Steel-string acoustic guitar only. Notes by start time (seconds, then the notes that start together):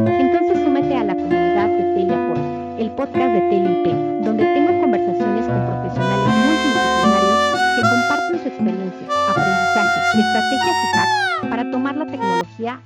0.06 G2 F4
0.54 D4
0.81 D3
1.31 F4
1.59 G2
2.09 B3
2.36 D3
3.14 G2 F4
3.65 D4
3.91 D3
4.41 F4
4.69 G2
5.20 B3
5.48 B2
5.96 C3
6.25 D3 A3 C4 F#4
6.75 F#4
7.03 A3
7.54 F#4
7.81 A2
8.33 C4
8.59 A3
9.36 D3 F#4
9.85 F#4
10.13 A3
10.64 F#4
10.93 A2
11.43 C4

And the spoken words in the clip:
entonces súmete a la comunidad de Teleapod, el podcast de TeleIP, donde tengo conversaciones con profesionales multidisciplinarios que comparten su experiencia, aprendizaje, estrategias y hacks para tomar la tecnología